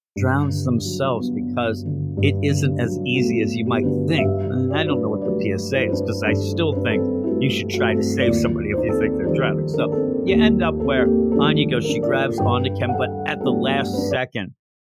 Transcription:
0.16 G2
0.50 D3
0.85 F#3
1.19 B3
1.86 D3
2.17 G2
2.50 D3
2.83 F#3
3.15 A3 B3 F#4
3.66 B3 G4
3.83 D3 D4 B4
4.18 G2 G4 E5
4.70 F#4 D5
4.86 D4 B4
5.21 F#3 G3 A3 F#4 B4 D5
5.72 E4 C5
5.89 D4 B4
6.24 G2 D4 A4
6.72 B4
6.76 D4
6.90 C4 A4
7.24 G3 A3 E4 F#4 B4
7.74 A3 F#4
7.89 A4
7.93 C4
8.21 D5
8.25 D#2 F4
8.73 C5
8.78 D#4
8.89 C4 A4
9.24 D#3 F3 G3 A4 C5 D5
9.28 D#4
9.74 D4 A#4
9.92 A4
9.97 C4
10.27 D#2 G4
10.32 A#3
10.80 C4 A4
10.97 G4
11.01 A#3
11.32 D#3 F3 G3 A4
11.36 A3 D4
11.84 A#4
11.89 D4
12.03 F4 D5
12.38 G2 B4 G5
12.89 F#5
12.94 A4
13.41 F#3 G3 A3 B3 A4
13.45 D4
13.93 B4
13.97 D4
14.11 D5

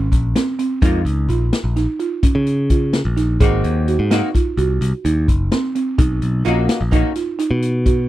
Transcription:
Already playing: C#4
0.12 A#1, kick, closed hi-hat
0.36 C4, snare, closed hi-hat
0.59 C4, closed hi-hat
0.82 F2 G#3 A#3 D#4 F4, kick, closed hi-hat
1.05 C#2, closed hi-hat
1.29 A#1 F4, closed hi-hat
1.53 snare, closed hi-hat
1.64 A#1
1.76 D#4, snare, closed hi-hat
2.00 F4, closed hi-hat
2.23 C#4, kick, closed hi-hat
2.35 C#3
2.46 closed hi-hat
2.70 F4, kick, closed hi-hat
2.93 snare, closed hi-hat
3.05 A#1
3.17 D#4, snare, closed hi-hat
3.40 G#1 A#3 C4 D#4 F#4 G#4, kick, closed hi-hat
3.64 D#2, closed hi-hat
3.88 F#4, closed hi-hat
3.99 G#2
4.11 A#3 C4 D#4 F#4, snare, closed hi-hat
4.34 F4, kick, closed hi-hat
4.57 C2 F#4, closed hi-hat
4.81 C2, closed hi-hat
5.05 D#2 D#4, closed hi-hat
5.28 F#1, kick, closed hi-hat
5.52 C4, snare, closed hi-hat
5.75 C4, closed hi-hat
5.98 B1 D#4, kick, closed hi-hat
6.22 B1, closed hi-hat
6.45 A#1 A#3 C#4 D#4 F4 F#4, closed hi-hat
6.69 snare, closed hi-hat
6.81 A#1
6.91 A#3 C#4 D#4 F#4, kick, closed hi-hat
7.15 F4, snare, closed hi-hat
7.39 D#4, closed hi-hat
7.51 B2
7.62 closed hi-hat
7.86 F#4, kick, closed hi-hat

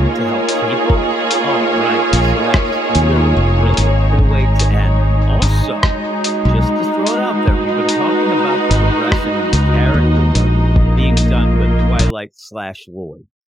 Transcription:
Already playing: A#3 D#4 F4 G#4 C#5 D#5
0.49 closed hi-hat
0.90 kick
1.31 closed hi-hat
2.13 A#1, closed hi-hat
2.54 kick, cross-stick
2.95 D#2, closed hi-hat
3.37 F1
3.77 G#1, closed hi-hat
4.18 G#3, kick
4.59 closed hi-hat
4.69 D#4
5.42 G#1, closed hi-hat
5.83 kick, cross-stick
5.91 F#4
6.24 closed hi-hat
6.45 B1
7.07 closed hi-hat
7.15 B4
7.48 kick
7.89 closed hi-hat
8.71 G#1, closed hi-hat
9.12 kick, cross-stick
9.53 C#2, closed hi-hat
9.94 D#2
10.35 A#1, closed hi-hat
10.76 A#3, kick
11.17 closed hi-hat
11.39 F4
11.99 A#1, closed hi-hat
12.05 G#4

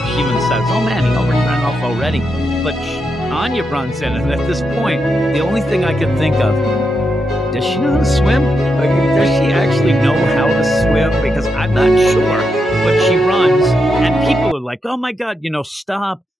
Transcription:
Already playing: E4
0.03 B1 B2 B4 G#5
0.20 G#3 B5
0.35 B3 E4 G#4
0.52 G#4
0.67 E4 G#4 E5
0.84 B3
0.98 B1 B2 B4 D#5
1.13 F#3 E5
1.29 B3 D#4 A4 D#5 F#5
1.49 A4
1.64 D#4 A4 B4 G#5
1.82 B3 F#5
1.97 E1 E2 E3 G#4 E5
2.15 B3
2.32 C#4 E4
2.51 B4
2.68 B3 G#4
2.85 E4
3.01 E1 E2 E3 G#4
3.18 B3 F#4
3.35 E4 G#4
3.52 B4
3.70 G#3 G#4
3.86 C#3 E4 A4
3.91 C#4
3.95 E4
4.00 C#2 E3 G#3 C#4 E4 G#4
4.04 C#5
4.37 G#4 C#5 E5
4.53 B3
4.70 C#4 G#4 C#5 E5
4.87 D#4
5.02 C#2 E4
5.34 C#4 G#4 C#5 E5
5.68 F#4 G#4 C#5 E5
5.82 G#2 E4
5.86 C4
5.90 F#4
5.95 F#3 C4 F#4 G#4 C5
5.99 G#1 C4
6.15 D#4
6.31 C#4 G#4 C5 F#5
6.49 C4
6.64 G#3 G#4 C5 F#5
6.96 G#1
7.29 G#4 C5 F#5
7.61 F#3 G#4 C5 F#5
7.75 C#3
7.79 C#4
7.84 E4
7.89 C#2 E3 C#4 G#4
7.93 C#4 C#5
8.24 G#4 C#5 E5
8.42 B3
8.57 C#4 E4 G#4 C#5 E5
8.74 D#4
8.89 C#2 E4
9.19 C#4 G#4 C#5 E5
9.52 F#4 G#4 C#5 E5
9.66 A2 E4
9.70 C#4
9.75 E4
9.79 C#4 E4 A4
9.83 A1 E3 C#4 C#5
9.99 E4
10.15 D#4 A4 C#5 E5
10.32 C#4
10.48 A3 A4 C#5 E5
10.80 A1
11.12 A4 C#5 E5
11.43 A4 C#5 E5
11.56 A2
11.61 C#4
11.66 F#4
11.70 A1 F#3 A4
11.75 F#4 C#5
12.04 C#4 F#4 A4 C#5 F#5
12.22 E4
12.37 C#4 F#4 A4 C#5 F#5
12.54 G#4
12.68 A1 A4
12.99 C#4 F#4 A4 C#5 F#5
13.32 C#4 F#4 A4 C#5 F#5
13.45 B2
13.49 B3
13.54 F#4
13.62 B1 A3 D#4 F#5
13.92 A3 F#4 A4 B4 F#5
14.10 C#4
14.25 A3 D#4 F#4 A4 B4 F#5
14.42 E4

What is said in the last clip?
She even says, Oh man, he already ran off already. But Anya runs in. And at this point, the only thing I could think of, does she know how to swim? Like, does she actually know how to swim? Because I'm not sure. But she runs and people are like, Oh my God, you know, stop.